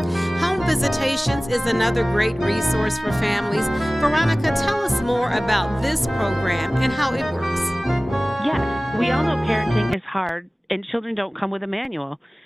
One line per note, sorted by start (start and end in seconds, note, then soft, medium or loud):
0.00 0.54 F2 medium
0.00 0.53 D#3 medium
0.00 0.54 F3 medium
0.00 0.54 G#3 medium
0.00 0.54 C4 medium
0.00 0.54 D#4 medium
0.00 0.54 F4 medium
0.00 0.55 F4 medium
0.13 0.55 G4 medium
0.13 0.55 G5 medium
0.13 0.55 G6 medium
0.57 0.76 C2 medium
0.57 0.77 C3 medium
0.57 0.76 D#3 medium
0.57 0.76 G#3 medium
0.57 0.77 G#3 medium
0.57 0.76 C4 medium
0.57 0.77 D#4 medium
0.57 0.77 F4 medium
0.57 0.70 F4 medium
0.57 0.69 F6 medium
0.61 0.71 F5 medium
0.80 0.99 G1 medium
0.80 0.99 G1 loud
0.80 0.99 G2 medium
0.80 0.99 C#3 medium
0.80 0.99 G3 medium
0.80 0.99 A#3 medium
0.80 1.00 A#3 medium
0.80 1.00 C#4 medium
0.80 1.24 D#4 medium
0.80 0.99 G4 medium
0.80 1.24 D#5 medium
0.80 1.24 D#6 medium
1.25 1.45 C#2 medium
1.25 1.45 C#3 medium
1.25 1.45 G3 medium
1.25 1.45 A#3 medium
1.25 1.45 C#4 medium
1.25 1.37 C#4 medium
1.25 1.45 G4 medium
1.25 1.38 C#5 medium
1.25 1.37 C#6 medium
1.48 1.70 A#1 medium
1.48 1.92 C4 medium
1.48 1.92 C5 medium
1.48 1.91 C6 medium
1.55 1.60 A1 medium
1.61 1.66 A#1 medium
1.66 1.72 B1 medium
1.71 2.36 C2 loud
1.71 2.36 C2 medium
1.71 2.36 C3 medium
1.71 2.36 F3 medium
1.71 2.36 G3 medium
1.71 2.37 G3 medium
1.71 2.36 C4 medium
1.71 2.36 F4 medium
1.71 2.37 F4 medium
1.96 2.17 A#3 medium
1.96 2.17 A#4 medium
1.96 2.16 A#5 medium
2.19 2.28 C4 medium
2.19 2.29 C5 medium
2.19 2.28 C6 medium
2.38 2.58 G1 medium
2.38 2.58 G2 medium
2.38 2.58 C3 medium
2.38 2.58 F3 medium
2.38 2.58 G3 medium
2.38 2.59 G3 medium
2.38 2.59 C4 medium
2.38 3.04 D#4 medium
2.38 2.58 F4 medium
2.38 2.59 F4 medium
2.38 3.10 D#5 loud
2.38 3.04 D#6 medium
2.61 2.80 C2 medium
2.61 2.81 C2 loud
2.61 2.81 C3 medium
2.61 2.80 F3 medium
2.61 2.81 G#3 medium
2.61 2.81 D#4 medium
2.61 2.81 F4 medium
3.06 3.26 C2 medium
3.06 3.27 C2 loud
3.06 3.26 C3 medium
3.06 3.26 F3 medium
3.06 3.26 G#3 medium
3.06 3.27 G#3 medium
3.06 3.50 A#3 medium
3.06 3.26 D#4 medium
3.06 3.27 D#4 medium
3.06 3.27 F4 medium
3.10 3.55 A#4 medium
3.10 3.51 A#5 medium
3.32 3.41 B1 soft
3.32 3.53 C2 medium
3.40 3.46 C2 medium
3.46 3.52 C#2 medium
3.50 4.17 D2 medium
3.50 4.18 D2 loud
3.50 4.16 C3 medium
3.50 4.17 D3 medium
3.50 4.16 F#3 medium
3.50 4.17 A3 medium
3.50 4.17 C4 medium
3.50 4.17 D4 medium
3.50 4.18 D4 medium
3.50 4.17 F#4 medium
3.55 3.75 C4 medium
3.55 3.78 C5 loud
3.55 3.75 C6 medium
3.78 4.19 E4 medium
3.78 4.20 E5 loud
3.78 4.19 E6 medium
4.20 4.39 A1 medium
4.20 4.40 A1 medium
4.20 4.40 A2 medium
4.20 4.39 C3 medium
4.20 4.40 F#3 medium
4.20 4.40 A3 medium
4.20 4.39 C4 medium
4.20 4.40 D4 medium
4.20 4.33 D4 medium
4.20 4.40 F#4 medium
4.20 4.32 D6 medium
4.25 4.34 D5 medium
4.43 4.62 G1 medium
4.43 4.62 G2 medium
4.43 4.62 C#3 medium
4.43 4.62 G3 medium
4.43 4.62 A#3 medium
4.43 4.87 C#4 medium
4.43 4.62 F4 medium
4.43 4.62 G4 medium
4.43 4.86 C#6 medium
4.48 4.88 C#5 medium
4.88 5.08 C#2 medium
4.88 5.08 C#3 medium
4.88 5.08 G3 medium
4.88 5.08 A#3 medium
4.88 5.01 C4 medium
4.88 5.08 F4 medium
4.88 5.08 G4 medium
4.88 5.00 C6 medium
4.92 5.02 C5 medium
5.12 5.34 A#1 medium
5.12 5.19 A#3 medium
5.12 5.19 A#4 medium
5.12 5.18 A#5 medium
5.17 5.23 A1 medium
5.17 5.24 C6 medium
5.21 5.29 A#1 medium
5.21 5.27 C5 medium
5.26 5.34 B1 medium
5.26 5.57 A#3 medium
5.26 5.57 A#4 medium
5.26 5.55 A#5 medium
5.33 5.99 C2 medium
5.33 5.99 C2 loud
5.33 5.99 C3 medium
5.33 5.98 G3 medium
5.33 5.99 A#3 medium
5.33 5.99 C4 medium
5.33 5.99 E4 medium
5.33 6.00 E4 medium
5.57 5.79 G#3 medium
5.57 5.80 G#4 medium
5.57 5.78 G#5 medium
5.79 5.92 A#3 medium
5.79 5.89 A#5 medium
5.83 5.92 A#4 medium
6.00 6.67 G1 medium
6.00 6.67 G2 medium
6.00 6.66 C3 medium
6.00 6.67 G3 medium
6.00 6.67 A#3 medium
6.00 6.68 A#3 medium
6.00 6.67 C4 medium
6.00 6.68 E4 medium
6.00 6.67 C6 medium
6.06 6.69 C4 medium
6.06 6.69 C5 medium
6.70 6.90 C2 medium
6.70 6.90 C3 medium
6.70 6.90 G3 medium
6.70 6.90 A#3 medium
6.70 6.90 C4 medium
6.70 7.15 C4 medium
6.70 6.90 E4 medium
6.70 7.14 C6 medium
6.75 7.16 C5 medium
6.93 7.15 D#2 medium
6.98 7.04 D2 soft
7.04 7.11 D#2 medium
7.10 7.16 E2 medium
7.10 7.79 D#3 medium
7.10 7.80 G#3 medium
7.14 7.80 F2 medium
7.14 7.81 F2 loud
7.14 7.80 F3 medium
7.14 7.81 G#3 medium
7.14 7.81 C4 medium
7.14 7.81 D#4 medium
7.14 7.81 F4 medium
7.18 7.29 D#4 medium
7.18 7.30 D#5 loud
7.18 7.28 D#6 medium
7.40 7.83 G4 medium
7.40 7.88 G5 loud
7.40 7.82 G6 medium
7.83 8.04 C2 medium
7.83 8.04 C3 medium
7.83 8.03 D#3 medium
7.83 8.03 G#3 medium
7.83 8.04 G#3 medium
7.83 8.04 C4 medium
7.83 8.04 D#4 medium
7.83 8.04 F4 medium
7.83 7.96 F6 medium
7.88 7.97 F4 medium
7.88 7.98 F5 medium
8.06 8.26 G1 medium
8.06 8.27 G1 loud
8.06 8.26 G2 medium
8.06 8.26 C#3 medium
8.06 8.26 G3 medium
8.06 8.26 A#3 medium
8.06 8.27 A#3 medium
8.06 8.27 C#4 medium
8.06 8.26 G4 medium
8.06 8.27 G4 medium
8.06 8.50 C#6 medium
8.11 8.52 C#4 medium
8.11 8.55 C#5 medium
8.52 8.72 C#2 medium
8.52 8.73 C#2 loud
8.52 8.72 C#3 medium
8.52 8.72 G3 medium
8.52 8.72 A#3 medium
8.52 8.72 C#4 medium
8.52 8.96 C#4 medium
8.52 8.72 G4 medium
8.52 8.73 G4 medium
8.52 8.96 C#6 medium
8.57 9.02 C#5 medium
8.76 8.98 C#2 medium
8.81 8.87 C2 medium
8.87 8.93 C#2 medium
8.92 8.98 D2 medium
8.92 9.63 D#3 medium
8.98 9.63 D#2 medium
8.98 9.63 D#2 loud
8.98 9.63 G3 medium
8.98 9.63 A#3 medium
8.98 9.63 D#4 medium
8.98 9.63 F4 medium
8.98 9.64 F4 medium
8.98 9.21 F4 medium
8.98 9.21 F6 medium
9.02 9.23 F5 loud
9.22 9.43 G#4 medium
9.22 9.44 G#5 loud
9.22 9.44 G#6 medium
9.46 9.66 G#4 medium
9.46 9.69 G#5 loud
9.46 9.66 G#6 medium
9.66 9.85 A#1 medium
9.66 9.86 A#1 loud
9.66 9.85 A#2 medium
9.66 9.85 D#3 medium
9.66 9.85 G3 medium
9.66 9.86 G3 medium
9.66 9.85 A#3 medium
9.66 9.86 D#4 medium
9.66 9.85 F4 medium
9.66 9.86 F4 medium
9.66 9.89 G4 medium
9.66 9.88 G6 medium
9.70 9.89 G5 medium
9.89 9.94 F2 medium
9.89 9.94 F2 loud
9.89 9.94 C3 medium
9.89 9.94 F3 medium
9.89 9.94 G#3 medium
9.89 9.94 C4 medium
9.89 9.94 F4 medium